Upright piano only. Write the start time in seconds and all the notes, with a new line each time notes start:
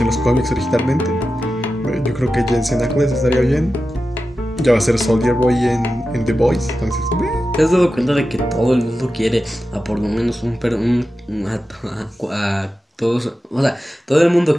Already playing: A#2 A#3 A#4
0.15 D#3 D#4 G4
0.57 C3 C4 D#4
0.99 A2 A3 A4
1.20 C3 C4 D#4
1.41 A2 A3 A4
1.63 A2 A3
1.84 D3 D4
2.26 A#3 A#4
2.69 D3 D4
3.11 A#2 A#3
3.32 A#2 A#3
3.74 D#3 D#4
3.95 F3 F4
4.38 A3 A4
4.80 F3 F4
5.00 A2 A3
5.22 D3 D4
5.64 A#3 A#4
6.06 D3 D4
6.48 A#2 A#3
6.70 A#2 A#3
7.11 D#3 D#4
7.33 F3 F4
7.75 A3 A4
8.18 F3 F4
8.38 A#3 F4 A4 A#4 D5 F5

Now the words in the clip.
en los cómics originalmente, yo creo que Jensen Ackles estaría bien. Ya va a ser Soldier Boy en, en The Voice. Entonces, ¿Te has dado cuenta de que todo el mundo quiere a por lo menos un... per- un, a, a- a todos... O sea, todo el mundo